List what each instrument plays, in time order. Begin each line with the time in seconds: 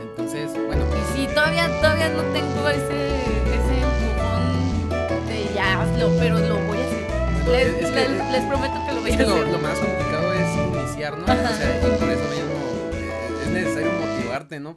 Already playing: clarinet A4, cuban tres C#5
0.00 muted nylon-string guitar stroke
0.18 nylon-string guitar A3 C#4 E4, cuban tres E4
0.36 nylon-string guitar E3 A3 C#4 E4
0.54 nylon-string guitar A3 C#4 E4, cuban tres C#4, clarinet A4
0.73 upright bass D2, nylon-string guitar D3 A3 C#4 F#4, clarinet B4, high bongo, high conga, long guiro
0.90 cuban tres D4, clarinet C#5, high bongo, high conga
1.08 nylon-string guitar D3 A3 C#4 F#4, cuban tres F#4, high bongo, high conga, short guiro
1.27 upright bass D2, clarinet D5, high bongo, high conga, short guiro
1.45 muted nylon-string guitar stroke, high bongo, high conga, low conga, long guiro
1.63 nylon-string guitar A3 C#4 F#4, cuban tres A4, high bongo, high conga
1.81 upright bass F#2, nylon-string guitar D3 A3 C#4 F#4, high bongo, low bongo, high conga, short guiro
2.00 nylon-string guitar A3 C#4 F#4, clarinet B4, cuban tres C#5, high conga, short guiro
2.18 nylon-string guitar C#3 F#3 A3 C#4 F#4, cuban tres C#4, high bongo, high conga, long guiro
2.36 cuban tres F#4, clarinet A4, high bongo, high conga
2.54 nylon-string guitar F#3 A3 C#4 F#4, high bongo, high conga, short guiro
2.72 upright bass C#2, cuban tres C#4, high bongo, short guiro
2.91 muted nylon-string guitar stroke, high bongo, high conga, long guiro
3.08 upright bass C#2, nylon-string guitar F#3 A3 C#4 F#4, cuban tres A4, high bongo, high conga
3.26 upright bass B1, nylon-string guitar F#3 A3 C#4 F#4, cuban tres C#5, high bongo, low bongo, high conga, short guiro
3.45 nylon-string guitar F#3 A3 C#4 F#4, cuban tres A4, clarinet B4, high conga, short guiro
3.63 nylon-string guitar B2 D3 A3 B3 F#4, high bongo, high conga, long guiro
3.81 cuban tres D4, clarinet D5, high bongo, high conga
3.99 nylon-string guitar D3 A3 B3 F#4, cuban tres F#4, high bongo, high conga, short guiro
4.17 upright bass F#2, cuban tres D4, clarinet E5, high bongo, high conga, short guiro
4.36 muted nylon-string guitar stroke, high bongo, high conga, low conga, long guiro
4.54 nylon-string guitar D3 A3 B3 F#4, cuban tres A4, high bongo, high conga
4.72 upright bass E2, nylon-string guitar D3 A3 B3 F#4, high bongo, low bongo, high conga, short guiro
4.91 nylon-string guitar D3 A3 B3 F#4, clarinet D5, cuban tres E5, high conga, short guiro
5.09 nylon-string guitar B2 E3 G#3 B3 E4, cuban tres E4, clarinet C#5, high bongo, high conga, long guiro
5.27 cuban tres G#4, clarinet B4, high bongo, high conga
5.44 nylon-string guitar E3 G#3 B3 E4, high bongo, high conga, short guiro
5.63 upright bass B1, cuban tres E4, high bongo, short guiro
5.69 high conga
5.81 muted nylon-string guitar stroke, high bongo, low conga, long guiro
5.94 low conga
5.99 upright bass D2, nylon-string guitar E3 G#3 B3 E4, cuban tres B4, high bongo
6.06 low conga
6.17 upright bass E2, nylon-string guitar E3 G#3 B3 E4, cuban tres E5, high bongo, low bongo, low conga, short guiro
6.31 low conga
6.36 nylon-string guitar E3 G#3 B3 E4, cuban tres B4, clarinet C#5, short guiro
6.43 low conga
6.55 nylon-string guitar E3 A3 B3 E4, high bongo, high conga, long guiro
6.72 cuban tres E4, clarinet D5, high bongo, high conga
6.91 nylon-string guitar E3 A3 B3 E4, cuban tres A4, high bongo, high conga, short guiro
7.08 upright bass B1, cuban tres E4, clarinet E5, high bongo, high conga, short guiro
7.27 muted nylon-string guitar stroke, high bongo, high conga, low conga, long guiro
7.45 nylon-string guitar A3 B3 E4, cuban tres B4, high bongo, high conga
7.63 upright bass A1, nylon-string guitar E3 A3 B3 E4, high bongo, low bongo, high conga, short guiro
7.82 nylon-string guitar A3 B3 E4, cuban tres E5, clarinet E5, high conga, short guiro
8.00 nylon-string guitar E3 G#3 C#4 E4, cuban tres E4, high bongo, high conga, long guiro
8.19 cuban tres G#4, clarinet G#5, high bongo, high conga
8.36 nylon-string guitar E3 G#3 C#4 E4, high bongo, high conga, short guiro
8.53 upright bass E2, cuban tres E4, clarinet A5, high bongo, short guiro
8.72 muted nylon-string guitar stroke, high bongo, high conga, long guiro
8.91 nylon-string guitar G#3 C#4 E4, cuban tres A4, high bongo, high conga
9.08 upright bass D2, nylon-string guitar E3 G#3 C#4 E4, cuban tres E5, high bongo, low bongo, high conga, short guiro
9.26 nylon-string guitar G#3 C#4 E4, cuban tres A4, clarinet A4, high conga, short guiro
9.44 nylon-string guitar D3 A3 D4 F#4, high bongo, high conga, long guiro
9.64 cuban tres D4, clarinet C#5, high bongo, high conga
9.81 nylon-string guitar D3 A3 D4 F#4, cuban tres F#4, high bongo, high conga, short guiro
9.99 upright bass A1, cuban tres D4, clarinet D5, high bongo, high conga, short guiro
10.18 clarinet D5, muted nylon-string guitar stroke, high bongo, high conga, low conga, long guiro
10.35 nylon-string guitar A3 D4 F#4, cuban tres A4, clarinet D5, high bongo, high conga, low conga
10.54 upright bass E1, nylon-string guitar D3 A3 D4 F#4, clarinet D5, high bongo, low bongo, high conga, short guiro
10.72 nylon-string guitar A3 D4 F#4, cuban tres D5, high conga, short guiro
10.76 clarinet E5
11.08 flute G#4
11.27 upright bass E2, nylon-string guitar B3 D4 E4, cuban tres E4 G#4 B4, flute A4, clarinet E5, low bongo, high conga, long guiro
11.45 flute B4
11.63 upright bass E2, nylon-string guitar B3 D4 E4, cuban tres E4 G#4 B4, flute C#5, clarinet E5, low bongo, high conga
11.81 upright bass E2, nylon-string guitar B3 D4 E4, cuban tres E4 G#4 B4, flute B4, clarinet E5, low bongo, high conga, long guiro
11.99 upright bass E2, nylon-string guitar B3 D4 E4, cuban tres E4 G#4 B4, flute D5, clarinet E5, low bongo, high conga, long guiro
12.36 nylon-string guitar E3 A3 C#4 E4, clarinet A4, high bongo, high conga, long guiro
12.49 clarinet C#5
12.55 cuban tres E4, clarinet B4, high bongo, high conga
12.73 nylon-string guitar E3 A3 C#4 E4, high bongo, high conga, short guiro
12.91 upright bass E2, cuban tres C#5, clarinet C#5, high bongo, high conga, short guiro
13.09 cuban tres E4, muted nylon-string guitar stroke, high bongo, high conga, long guiro
13.27 nylon-string guitar A3 C#4 E4, clarinet A4, high bongo, high conga
13.45 upright bass G#1, nylon-string guitar E3 A3 C#4 E4, clarinet C#5, cuban tres C#5, high bongo, low bongo, high conga, short guiro
13.64 nylon-string guitar A3 C#4 E4, clarinet C#5, high conga, short guiro
13.83 nylon-string guitar G#3 B3 E4, cuban tres E4, clarinet D5, high bongo, high conga, long guiro
14.00 clarinet E5, high bongo, high conga
14.19 nylon-string guitar G#3 B3 E4, cuban tres G#4, high bongo, high conga, short guiro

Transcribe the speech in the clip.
Entonces, bueno, Y sí, todavía, todavía no tengo ese, ese empujón de ya hazlo, pero lo voy a hacer. Bueno, les, es- es que- les- es- les prometo que lo voy es a hacer. lo más complicado es iniciar, ¿no? Ajá. O sea, y por eso mismo eh, es necesario motivarte, ¿no?